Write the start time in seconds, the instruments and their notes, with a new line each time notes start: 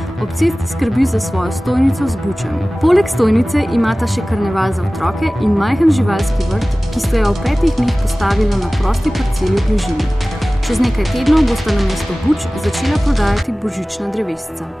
0.07 acid bass E2
0.17 acid bass B2
0.28 acid bass E2
0.38 acid bass G2
0.49 acid bass E3
0.60 acid bass E2
0.70 acid bass E3
0.81 acid bass E2
0.91 acid bass B2
1.02 acid bass E2
1.12 acid bass G2
1.23 acid bass E3
1.33 acid bass E2
1.44 acid bass E3
1.54 acid bass E2
1.65 acid bass B2
1.76 acid bass E2
1.86 acid bass G2
1.97 acid bass E3
2.07 acid bass E2
2.18 acid bass E3
2.29 acid bass E2
2.39 acid bass B2
2.50 acid bass E2
2.60 acid bass G2
2.71 acid bass E3
2.81 acid bass E2
2.92 acid bass E3
3.02 acid bass E2
3.13 acid bass B2
3.24 acid bass E2
3.34 acid bass G2
3.45 acid bass E3
3.55 acid bass E2
3.66 acid bass E3
3.76 acid bass E2
3.87 acid bass B2
3.98 acid bass E2
4.08 acid bass G2
4.19 acid bass E3
4.29 acid bass E2
4.40 acid bass E3
4.50 acid bass E2
4.61 acid bass B2
4.71 acid bass E2
4.82 acid bass G2
4.93 acid bass E3
5.03 acid bass E2
5.14 acid bass E3
5.24 acid bass E2
5.35 acid bass B2
5.45 acid bass E2
5.56 acid bass E3
5.67 acid bass G2
5.77 acid bass E2
5.88 acid bass G2
5.98 acid bass G2
6.09 acid bass E3
6.19 acid bass E2, kick, snare, closed hi-hat
6.30 acid bass B2, closed hi-hat
6.40 acid bass E2, open hi-hat
6.51 acid bass G2, closed hi-hat
6.61 acid bass E3, kick, snare, closed hi-hat
6.72 acid bass E2, closed hi-hat
6.83 acid bass E3, open hi-hat
6.93 acid bass E2, closed hi-hat
7.04 acid bass B2, kick, snare, closed hi-hat
7.14 acid bass E2, closed hi-hat
7.25 acid bass G2, open hi-hat
7.35 acid bass E3, closed hi-hat
7.46 acid bass E2, kick, snare, closed hi-hat
7.57 acid bass E3, closed hi-hat
7.67 acid bass E2, open hi-hat
7.78 acid bass B2, closed hi-hat
7.88 acid bass E2, kick, snare, closed hi-hat
7.99 acid bass G2, open hi-hat
8.09 acid bass E3, open hi-hat
8.20 acid bass E2, closed hi-hat
8.30 acid bass E3, kick, snare, closed hi-hat
8.41 acid bass E2, closed hi-hat
8.52 acid bass B2, open hi-hat
8.62 acid bass E2, closed hi-hat
8.73 acid bass G2, kick, snare, closed hi-hat
8.83 acid bass E3, closed hi-hat
8.94 acid bass E2, open hi-hat
9.04 acid bass E3, closed hi-hat
9.15 acid bass E2, kick, snare, closed hi-hat
9.26 acid bass B2, closed hi-hat
9.36 acid bass E2, open hi-hat
9.47 acid bass G2, closed hi-hat
9.57 acid bass E3, kick, snare, closed hi-hat
9.68 acid bass E2, closed hi-hat
9.78 acid bass E3, snare, open hi-hat
9.89 acid bass E2, closed hi-hat
9.99 acid bass B2, kick, snare, closed hi-hat
10.10 acid bass E2, closed hi-hat
10.21 acid bass G2, snare, open hi-hat
10.31 acid bass E3, closed hi-hat
10.42 acid bass E3, kick, snare, closed hi-hat
10.52 acid bass E2, closed hi-hat
10.63 acid bass E3, snare, open hi-hat
10.73 acid bass E2, closed hi-hat
10.84 acid bass B2, kick, snare, closed hi-hat
10.95 acid bass E2, closed hi-hat
11.05 acid bass G2, snare, open hi-hat
11.16 acid bass E3, closed hi-hat
11.26 acid bass E3, kick, snare, closed hi-hat
11.37 acid bass E2, snare, open hi-hat
11.47 acid bass E3, snare, open hi-hat
11.58 acid bass E2, snare, closed hi-hat
11.68 acid bass E3, kick, snare, closed hi-hat
11.79 acid bass E2, snare, closed hi-hat
11.90 acid bass E3, snare, open hi-hat
12.00 acid bass E2, snare, closed hi-hat
12.11 acid bass E3
12.21 acid bass E2
12.32 acid bass E3
12.42 acid bass E2
12.53 acid bass E3
12.64 acid bass E2, snare
12.74 acid bass E3, snare
12.85 acid bass E2, snare
12.95 kick, closed hi-hat, crash, ride, tambourine
13.06 detuned saw bass E1, acid bass B2, closed hi-hat, tambourine
13.16 detuned saw bass E1, acid bass E2, clap, open hi-hat, tambourine
13.27 detuned saw bass E1, acid bass G2, closed hi-hat, tambourine
13.38 acid bass E3, kick, clap, closed hi-hat, tambourine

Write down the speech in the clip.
ob cesti skrbi za svojo stojnico z bučami. Poleg stojnice imata še karneval za otroke in majhen živalski vrt, ki sta jo v petih dneh postavila na prosti parceli v bližini. Čez nekaj tednov bosta na mesto buč začela prodajati božična drevesca.